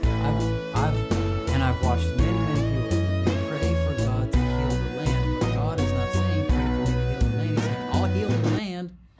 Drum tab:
HH |x-x-x-x-x-x-|x-x-x-x-x-x-|x-x-x-x-x-x-|x-x-x-x-x---|
SD |------o-----|------o-----|------o-----|------o---oo|
BD |o-----------|o-----------|o-----------|o---o-------|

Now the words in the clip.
I've I've and I've watched many, many people like they pray for God to heal the land, but God is not saying pray for me to heal the land. He's saying I'll heal the land.